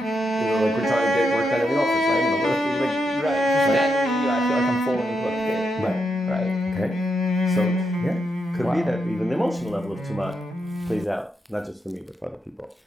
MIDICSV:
0, 0, Header, 1, 2, 480
1, 0, Start_track
1, 0, Key_signature, 3, "minor"
1, 0, Tempo, 800000
1, 33, Time_signature, 4, 2, 24, 8
1, 1473, Tempo, 818554
1, 2433, Tempo, 858369
1, 2913, Tempo, 934579
1, 3393, Tempo, 1011804
1, 5313, Tempo, 1176471
1, 5765, End_track
2, 0, Start_track
2, 0, Title_t, "Cello"
2, 0, Program_c, 0, 42
2, 22, Note_on_c, 0, 57, 123
2, 499, Note_on_c, 0, 61, 115
2, 500, Note_off_c, 0, 57, 0
2, 979, Note_off_c, 0, 61, 0
2, 982, Note_on_c, 0, 64, 127
2, 1466, Note_on_c, 0, 62, 106
2, 1470, Note_off_c, 0, 64, 0
2, 1940, Note_on_c, 0, 61, 127
2, 1952, Note_off_c, 0, 62, 0
2, 2416, Note_off_c, 0, 61, 0
2, 2421, Note_on_c, 0, 59, 121
2, 2907, Note_on_c, 0, 57, 113
2, 2908, Note_off_c, 0, 59, 0
2, 3388, Note_on_c, 0, 54, 104
2, 3390, Note_off_c, 0, 57, 0
2, 3866, Note_off_c, 0, 54, 0
2, 3871, Note_on_c, 0, 54, 123
2, 4351, Note_off_c, 0, 54, 0
2, 4361, Note_on_c, 0, 53, 92
2, 5312, Note_off_c, 0, 53, 0
2, 5312, Note_on_c, 0, 49, 92
2, 5414, Note_off_c, 0, 49, 0
2, 5421, Note_on_c, 0, 50, 81
2, 5551, Note_off_c, 0, 50, 0
2, 5551, Note_on_c, 0, 53, 84
2, 5765, Note_off_c, 0, 53, 0
2, 5765, End_track
0, 0, End_of_file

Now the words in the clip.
like we're trying to get work done in the office. Like, I don't know, like Right. Just Right. standing near you, I feel like I'm falling into a pit. right, Right. okay. So yeah, could be that even the emotional level of tuma plays out, not just for me but for other people.